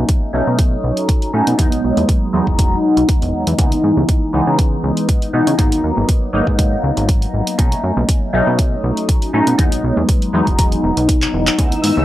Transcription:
Already playing: analog polysynth F#3 A3 C#4 D#4
0.09 kick, closed hi-hat
0.23 shaker
0.33 analog synth bass B1, analog polysynth F#3 A3 C#4 D#4
0.47 analog synth bass B2, shaker
0.59 kick, closed hi-hat
0.84 analog synth bass B1
0.97 closed hi-hat
1.09 kick, closed hi-hat
1.22 closed hi-hat
1.33 analog synth bass A2, analog polysynth F#3 A3 C#4 D#4
1.47 analog synth bass B2, closed hi-hat
1.58 analog synth bass E2, analog polysynth F#3 G#3 B3 D#4, kick, closed hi-hat, high conga, shaker
1.71 analog synth bass B1, closed hi-hat, shaker
1.84 analog synth bass B1
1.97 analog synth bass E2, closed hi-hat, high conga, shaker
2.08 kick, closed hi-hat, shaker
2.22 shaker
2.33 analog synth bass E2, analog polysynth F#3 G#3 B3 D#4
2.47 analog synth bass E1, kick
2.59 kick, closed hi-hat
2.97 analog synth bass B1, closed hi-hat
3.09 kick, closed hi-hat
3.22 analog synth bass E1, closed hi-hat
3.34 analog synth bass E2
3.47 analog synth bass E2, closed hi-hat
3.58 analog synth bass C#2, analog polysynth E3 G#3 B3 D#4, kick, closed hi-hat, high conga, shaker
3.72 closed hi-hat, shaker
3.84 analog synth bass G#2
3.97 analog synth bass C#2, high conga, shaker
4.09 kick, closed hi-hat, shaker
4.22 shaker
4.33 analog synth bass C#2, analog polysynth E3 G#3 B3 D#4
4.47 analog synth bass C#3, shaker
4.59 kick, closed hi-hat
4.84 analog synth bass C#2
4.97 closed hi-hat
5.09 kick, closed hi-hat
5.22 closed hi-hat
5.33 analog synth bass B2, analog polysynth E3 G#3 B3 D#4
5.47 analog synth bass C#3, closed hi-hat
5.58 analog synth bass G#1, analog polysynth F#3 A#3 B3 D#4, kick, closed hi-hat, high conga, shaker
5.72 analog synth bass D#2, closed hi-hat, shaker
5.84 analog synth bass D#2
5.97 analog synth bass G#1, high conga, shaker
6.08 kick, closed hi-hat, shaker
6.21 shaker
6.33 analog synth bass G#1, analog polysynth F#3 A#3 B3 D#4
6.47 analog synth bass G#2, kick
6.59 kick, closed hi-hat
6.84 analog synth bass C#2
6.97 analog synth bass G#1, closed hi-hat
7.09 kick, closed hi-hat
7.22 closed hi-hat
7.34 analog synth bass G#1
7.47 closed hi-hat, shaker
7.58 analog synth bass B1, analog polysynth F#3 A3 C#4 D#4, kick, closed hi-hat, high conga, shaker
7.72 closed hi-hat, shaker
7.84 analog synth bass F#2
7.97 analog synth bass B1, high conga, shaker
8.08 kick, closed hi-hat, shaker
8.22 shaker
8.33 analog synth bass B1, analog polysynth F#3 A3 C#4 D#4
8.47 analog synth bass B2, shaker
8.59 kick, closed hi-hat
8.84 analog synth bass B1
8.97 closed hi-hat, shaker
9.09 kick, closed hi-hat
9.22 closed hi-hat
9.33 analog synth bass A2, analog polysynth F#3 A3 C#4 D#4
9.47 analog synth bass B2, closed hi-hat
9.58 analog synth bass E2, analog polysynth F#3 G#3 B3 D#4, kick, closed hi-hat, high conga, shaker
9.72 analog synth bass B1, closed hi-hat, shaker
9.84 analog synth bass B1
9.97 analog synth bass E2, high conga, shaker
10.09 kick, closed hi-hat
10.22 closed hi-hat, shaker
10.33 analog synth bass E2, analog polysynth F#3 G#3 B3 D#4
10.47 analog synth bass E1, kick, closed hi-hat
10.59 kick, closed hi-hat
10.72 closed hi-hat
10.84 analog synth bass E1
10.97 analog synth bass B1, closed hi-hat
11.09 kick, closed hi-hat
11.22 clap, closed hi-hat
11.34 analog synth bass E1
11.47 clap, closed hi-hat
11.58 analog synth bass C#2, analog polysynth E3 G#3 B3 D#4, string machine D#4 E6, kick, closed hi-hat, high conga, shaker
11.72 closed hi-hat, shaker
11.84 analog synth bass G#2, open hi-hat
11.97 analog synth bass C#2, high conga, shaker

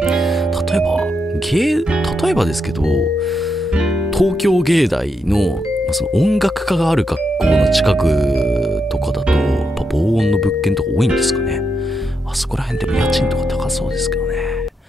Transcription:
Already playing: vibraphone D5
0.01 upright bass F2, hollow-body jazz guitar F3
0.06 hollow-body jazz guitar C4 D#4
0.13 hollow-body jazz guitar G#4
0.69 vibraphone D#5
0.98 vibraphone G#4
1.86 upright bass E2, hollow-body jazz guitar E3 D4 F#4
1.92 hollow-body jazz guitar G#4
2.80 upright bass E2
2.84 vibraphone A#4
3.72 upright bass D#2, hollow-body jazz guitar G3 D4
3.79 hollow-body jazz guitar F4, vibraphone G4
5.27 upright bass D2
5.35 vibraphone A4
5.56 upright bass A#1
5.65 vibraphone C5
7.17 vibraphone D5
7.41 upright bass A1, hollow-body jazz guitar G3, vibraphone D#5
7.47 hollow-body jazz guitar C4
7.51 hollow-body jazz guitar D#4
8.35 vibraphone D5
8.95 upright bass C#2
9.27 upright bass D2, hollow-body jazz guitar D3 C4 F#4 A#4
10.20 vibraphone A#4
10.80 muted upright bass stroke
11.09 upright bass G1, hollow-body jazz guitar G3 C4 F4, vibraphone G4
12.02 upright bass F1
12.70 vibraphone A4
12.88 hollow-body jazz guitar E3
12.92 upright bass E1, hollow-body jazz guitar C4
12.96 hollow-body jazz guitar D4, vibraphone C5
13.00 hollow-body jazz guitar G#4
13.91 vibraphone A#4

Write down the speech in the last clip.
例えば、芸、例えばですけど、東京芸大の、まあ、その音楽科がある学校の近くとかだと、やっぱ防音の物件とか多いんですかね。あそこら辺でも家賃とか高そうですけどね。